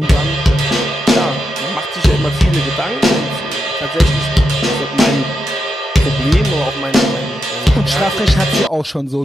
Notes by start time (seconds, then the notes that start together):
0.09 kick, crash
0.46 kick
0.58 crash
0.71 snare
1.07 snare, crash
1.56 crash
2.04 kick, crash
2.41 kick
2.53 crash
3.02 snare, crash
3.51 crash
4.00 kick, crash
4.37 kick
4.49 crash
4.63 snare
4.98 snare, crash
5.47 crash
5.96 kick, crash
6.32 kick
6.45 crash
6.94 snare, crash
7.42 crash
7.67 kick
7.91 crash
8.28 kick
8.40 crash
8.53 snare